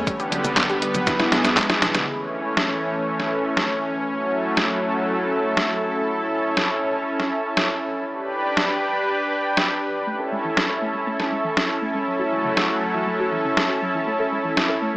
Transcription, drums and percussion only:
0.07 kick, closed hi-hat, cabasa
0.20 closed hi-hat, cabasa
0.32 closed hi-hat
0.45 closed hi-hat, high conga, cabasa
0.57 kick, snare, clap, closed hi-hat, cabasa
0.70 closed hi-hat, cabasa
0.82 closed hi-hat
0.95 closed hi-hat, high conga, cabasa
1.07 kick, snare, closed hi-hat, cabasa
1.20 snare, cabasa
1.32 snare, closed hi-hat
1.45 snare, closed hi-hat, cabasa
1.57 kick, snare, clap, closed hi-hat, cabasa
1.70 snare, closed hi-hat, cabasa
1.82 snare, closed hi-hat
1.95 snare, closed hi-hat, high conga, cabasa
2.57 snare
3.20 snare
3.57 snare
4.57 snare
5.57 snare
6.57 snare
7.20 snare
7.57 snare
8.57 snare
9.57 snare
10.57 snare
11.20 snare
11.57 snare
12.57 snare
13.57 snare
14.57 snare

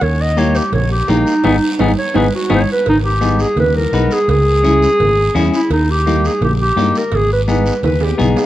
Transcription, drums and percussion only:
0.01 cowbell, long guiro
0.37 high conga, short guiro
0.55 short guiro
0.73 cowbell, low conga, long guiro
1.08 high conga, low timbale, short guiro
1.26 short guiro
1.44 high conga, high timbale, long guiro
1.79 high conga, high timbale, long guiro
2.14 high conga, high timbale, long guiro
2.50 high conga, high timbale, long guiro
2.86 cowbell, low conga, long guiro
3.21 high conga, short guiro
3.39 short guiro
3.57 cowbell, low conga, long guiro
3.76 high conga
3.93 high conga, low timbale, short guiro
4.11 short guiro
4.29 cowbell, low conga, long guiro
4.64 high conga, short guiro
4.82 short guiro
5.00 cowbell, low conga, long guiro
5.36 high conga, low timbale, short guiro
5.54 short guiro
5.71 cowbell, long guiro
6.07 high conga, short guiro
6.24 short guiro
6.42 cowbell, low conga, long guiro
6.77 high conga, low timbale, short guiro
6.95 short guiro
7.12 cowbell, low conga, long guiro
7.48 high conga, short guiro
7.66 short guiro
7.83 cowbell, low conga, high timbale, long guiro
8.01 low timbale
8.20 high conga, low conga, short guiro
8.37 low timbale, short guiro

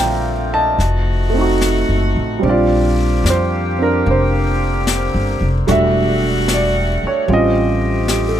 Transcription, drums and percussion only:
0.80 brush sweep, snare
1.61 snare, hi-hat pedal
2.44 brush sweep
3.26 snare, hi-hat pedal
4.06 brush sweep
4.87 snare, hi-hat pedal
5.68 brush sweep, snare
6.48 snare, hi-hat pedal
7.28 brush sweep
8.08 snare, hi-hat pedal

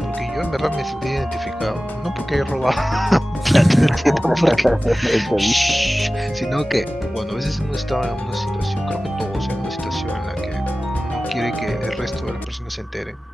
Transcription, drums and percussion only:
0.00 high bongo, maracas
0.14 high bongo, high conga, maracas
0.29 high bongo, high conga, maracas
0.43 high bongo, low bongo, high conga, maracas
0.58 high bongo, high conga, maracas
0.72 high bongo, high conga, maracas
0.88 high conga, maracas
1.02 high bongo, high conga, maracas
1.17 high bongo, maracas
1.31 high bongo, high conga, maracas
1.46 high bongo, high conga, maracas
1.60 high bongo, low bongo, high conga, maracas
1.75 high bongo, high conga, maracas
1.89 high bongo, high conga, maracas
2.04 high conga, maracas
2.19 high bongo, high conga, maracas
2.33 high bongo, high conga, low conga, maracas
2.48 high bongo, high conga, low conga, maracas
2.62 high bongo, high conga, maracas
2.77 high conga, maracas
2.91 low bongo, high conga, maracas
3.06 high conga, maracas
3.21 high conga, maracas
3.35 high conga, maracas
3.50 maracas
3.64 high conga, maracas
3.79 high conga, maracas
3.93 high conga, maracas
4.08 high conga, maracas
4.22 high conga, maracas
4.38 high conga, maracas
4.52 high conga, maracas
4.67 high conga, low conga, maracas
4.82 high conga, low conga, maracas
4.96 high conga, maracas
5.10 high conga, maracas
5.25 high conga, maracas
5.40 high conga, maracas
5.55 high conga, maracas
5.69 high conga, maracas
5.84 maracas
5.99 high conga, maracas
6.14 high conga, maracas
6.28 high conga, maracas
6.43 high conga, maracas
6.58 high conga, maracas
6.72 high conga, maracas
6.86 high conga, maracas
7.02 high conga, low conga, maracas
7.16 high conga, maracas
7.31 high conga, maracas
7.45 high conga, maracas
7.60 high conga, maracas
7.74 cowbell, high conga, maracas
7.89 high conga, maracas
8.03 cowbell, high conga, maracas
8.18 cowbell, maracas
8.32 cowbell, high conga, maracas
8.47 high conga, maracas
8.61 cowbell, high conga, maracas
8.76 cowbell, high conga, maracas
8.91 cowbell, high conga, maracas
9.06 high conga, maracas
9.20 cowbell, high conga, maracas
9.35 high conga, low conga, maracas
9.50 cowbell, high conga, low conga, maracas
9.64 cowbell, high conga, maracas
9.79 cowbell, high conga, maracas
9.93 cowbell, high conga, maracas
10.08 cowbell, high conga, maracas
10.22 high conga, maracas
10.37 cowbell, high conga, maracas
10.52 cowbell, maracas
10.66 cowbell, high conga, maracas
10.81 high conga, maracas
10.95 cowbell, high conga, maracas
11.10 cowbell, high conga, maracas
11.24 cowbell, high conga, maracas
11.39 high conga, maracas
11.53 cowbell, high conga, maracas
11.68 high conga, low conga, maracas
11.83 cowbell, high conga, low conga, maracas
11.97 cowbell, high conga, maracas
12.12 cowbell, high conga, maracas
12.27 cowbell, high conga, maracas

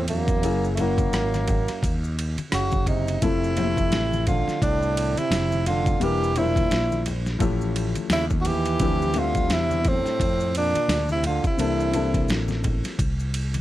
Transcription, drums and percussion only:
0.08 ride, low conga, maracas
0.28 kick, ride, maracas
0.43 ride, maracas
0.64 maracas
0.77 ride, low conga, maracas
0.98 kick, ride, high conga, maracas
1.13 cross-stick, hi-hat pedal, ride, maracas
1.34 cross-stick, high conga, maracas
1.48 kick, ride, low conga, maracas
1.68 cross-stick, ride, maracas
1.83 kick, ride, maracas
2.04 maracas
2.19 ride, maracas
2.38 ride, high conga, maracas
2.52 cross-stick, hi-hat pedal, ride, maracas
2.72 kick, high conga, maracas
2.86 kick, ride, low conga, maracas
3.08 ride, maracas
3.22 kick, ride, maracas
3.44 maracas
3.57 ride, low conga, maracas
3.77 kick, ride, high conga, maracas
3.92 snare, hi-hat pedal, ride, maracas
4.13 high conga, maracas
4.27 kick, ride, low conga, maracas
4.48 snare, maracas
4.62 kick, ride, maracas
4.82 maracas
4.97 ride, maracas
5.17 ride, high conga, maracas
5.32 snare, hi-hat pedal, ride, maracas
5.52 high conga, maracas
5.66 ride, low conga, maracas
5.86 kick, ride, maracas
6.01 ride, maracas
6.24 maracas
6.36 ride, low conga, maracas
6.56 kick, ride, high conga, maracas
6.71 snare, hi-hat pedal, ride, maracas
6.92 high conga, maracas
7.06 ride, low conga, maracas
7.26 snare, maracas
7.40 kick, ride, maracas
7.61 maracas
7.76 ride, maracas
7.95 ride, high conga, maracas
8.10 snare, hi-hat pedal, ride, maracas
8.30 kick, high conga, maracas
8.45 ride, low conga, maracas
8.66 ride, maracas
8.80 kick, ride, maracas
9.02 maracas
9.14 ride, low conga, maracas
9.35 kick, ride, high conga, maracas
9.50 snare, hi-hat pedal, ride, maracas
9.71 high conga, maracas
9.85 kick, ride, low conga, maracas
10.06 snare, maracas
10.20 kick, ride, maracas
10.40 maracas
10.55 ride, maracas
10.75 ride, high conga, maracas
10.89 snare, hi-hat pedal, ride, maracas
11.09 high conga, maracas
11.23 ride, low conga, maracas
11.44 kick, ride, maracas
11.58 ride, maracas
11.80 maracas
11.94 ride, low conga, maracas
12.14 kick, ride, high conga, maracas
12.28 snare, hi-hat pedal, ride, maracas
12.48 snare, high conga, maracas
12.64 kick, ride, low conga, maracas
12.84 snare, ride, maracas
12.99 kick, ride, maracas
13.19 maracas
13.34 ride, maracas
13.54 ride, high conga, maracas

